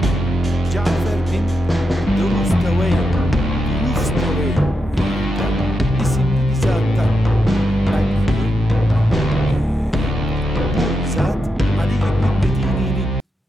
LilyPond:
<<
  \new Staff \with { instrumentName = "Distorted electric guitar" } { \clef bass \time 4/4 \key d \minor \tempo 4 = 73 f,2~ f,8 g,8 f,4 | d,4 f,8 d,8 g,4 c4 | a,4 g,4 a,4 d,8 d,8 | d,4 f,8 d,8 g,4 c4 | }
  \new Staff \with { instrumentName = "Fingered electric bass" } { \clef bass \time 4/4 \key d \minor f,,2~ f,,8 g,,8 f,,4 | d,,4 f,,8 d,,8 g,,4 c,4 | a,,4 g,,4 a,,4 d,,8 d,,8 | d,,4 f,,8 d,,8 g,,4 c,4 | }
  \new DrumStaff \with { instrumentName = "Drums" } \drummode { \time 4/4 <hh bd>8 hh16 hh16 <hh sn>16 hh16 hh16 hh16 sn16 sn8 tommh16 toml8 tomfh16 tomfh16 | <bd tomfh>8. tomfh16 sn8 <tomfh toml>8 bd8 tomfh16 toml16 bd16 tomfh8. | <bd tomfh>8 toml16 tomfh16 sn8 <tomfh toml>8 bd8 tomfh16 toml16 <sn toml>16 tomfh8. | <bd tomfh>8. tomfh16 sn8 <tomfh toml>8 bd8 tomfh16 toml16 bd16 tomfh8. | }
>>